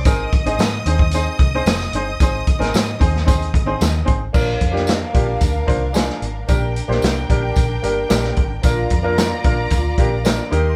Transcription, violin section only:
X:1
M:4/4
L:1/8
Q:1/4=112
K:Bbmix
V:1 name="Violin section"
[ee']8- | [ee']6- [ee'] z | [DBf]8 | [DBg]8 |
[Fdb]6- [Fdb] [Gec'] |]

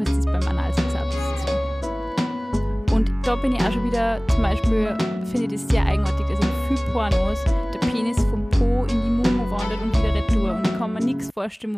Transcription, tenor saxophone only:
X:1
M:4/4
L:1/16
Q:"Swing 16ths" 1/4=85
K:F#dor
V:1 name="Tenor saxophone"
z d c6 c2 B6 | z2 c2 B3 A c3 e2 z3 | z d c6 c2 B6 | z2 c2 B3 A c3 e2 z3 |]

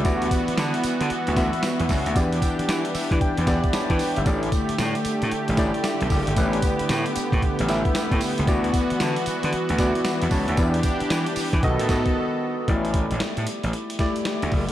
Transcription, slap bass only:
X:1
M:4/4
L:1/16
Q:"Swing 16ths" 1/4=114
K:Ador
V:1 name="Slap bass" clef=bass
D,,2 z2 D, z2 D, z D,,2 z2 E,, ^C,, D,, | E,,2 z2 E, z2 E, z E,,2 z2 E, z G,,, | A,,,2 z2 A,, z2 A,, z A,,,2 z2 B,,, F,,, G,,, | A,,,2 z2 A,, z2 A,, z A,,,2 z2 A,, z ^C,, |
D,,2 z2 D, z2 D, z D,,2 z2 E,, ^C,, D,, | E,,2 z2 E, z2 E, B,,, A,,2 z4 z | A,,,3 A,,, z A,, z A,,, z4 z D,, F,,, z |]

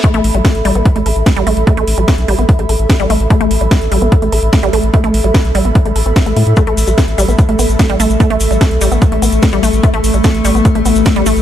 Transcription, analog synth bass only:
X:1
M:4/4
L:1/16
Q:1/4=147
K:C
V:1 name="Analog synth bass" clef=bass
z A,,, A,,, A,,, z A,,, A,,, A,,, z A,,, A,,, A,,, z A,,, A,,, A,,, | z A,,, A,,, A,,, z B,,, A,,, A,,, z A,,, A,,, A,,, z A,,, A,,, A,,, | z A,,, A,,, A,,, z A,,, A,,, A,,, z A,,, A,,, A,,, z A,,, A,,, A,,, | z A,,, A,,, A,,, z B,,, A,,, A,,, z A,,, A,,, A,,, z A,,, A,, A,, |
z A,,, A,,, A,,, z A,,, A,,, A,,, z A,,, A,,, A,,, z A,,, A,,, A,,, | z A,,, A,,, A,,, z B,,, A,,, A,,, z A,,, A,,, A,,, z A,,, A,,, A,,, | z A,,, A,,, A,,, z A,,, A,,, A,,, z A,,, A,,, A,,, z A,,, A,,, A,,, |]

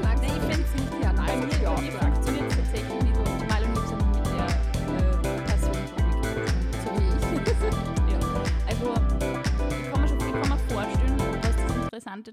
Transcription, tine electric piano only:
X:1
M:4/4
L:1/16
Q:"Swing 16ths" 1/4=121
K:Am
V:1 name="Tine electric piano"
[G,B,DEB]3 [G,B,DEB] z3 [G,CDEB]3 [G,CDEB] z2 [G,CDEB] z2 | [A,CEGB]3 [A,CEGB] z3 [G,CEFA]3 [G,CEFA] z2 [G,CEFA] z2 | [G,B,DEB]3 [G,B,DEB] z3 [G,CDEB]3 [G,CDEB] z2 [G,CDEB] z2 | [A,CEGb]3 [A,CEGB] z3 [G,CEFA]3 [G,CEFA] z2 [G,CEFA] z2 |
[G,B,DEB]3 [G,B,DEB] z3 [G,CDEB]3 [G,CDEB] z2 [G,CDEB] z2 | [A,CEGb]3 [A,CEGB] z3 [G,CEFA]3 [G,CEFA] z2 [G,CEFA] z2 |]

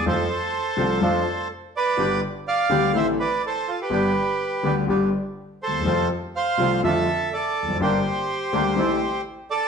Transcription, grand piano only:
X:1
M:4/4
L:1/16
Q:1/4=124
K:Gmix
V:1 name="Grand piano" clef=bass
[F,,F,A,CA]2 z4 [C,,C,F,A,CA]2 [F,,F,A,DA]2 z6 | [G,,,G,,D,G,B,G]2 z4 [D,,D,G,B,G]2 [A,,,A,,E,A,CA]2 z6 | [G,,,G,,D,G,B,G]2 z4 [D,,D,G,B,G]2 [G,,,G,,D,G,B,G]2 z4 z/2 D,,/2 _E,,/2 =E,,/2 | [F,,C,F,A,F]2 z4 [C,,C,F,A,F]2 [F,,D,F,A,F]2 z4 z/2 E,,/2 F,,/2 ^F,,/2 |
[G,,,G,,D,G,_B,G]2 z4 [D,,D,G,B,G]2 [A,,,A,,E,A,CA]2 z6 |]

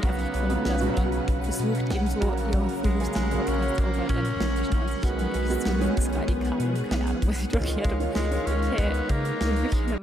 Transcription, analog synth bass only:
X:1
M:4/4
L:1/8
Q:1/4=96
K:Dbmix
V:1 name="Analog synth bass" clef=bass
C,, C,, C,, C,, C,, C, C,, B,,,- | B,,, B,,, B,,, B,,, B,,, B,, B,,, B,,, | C,, C,, C,, C,, C,, C, C,, C,, | D,, D,, D,, D,, D,, D, D,, B,,, |]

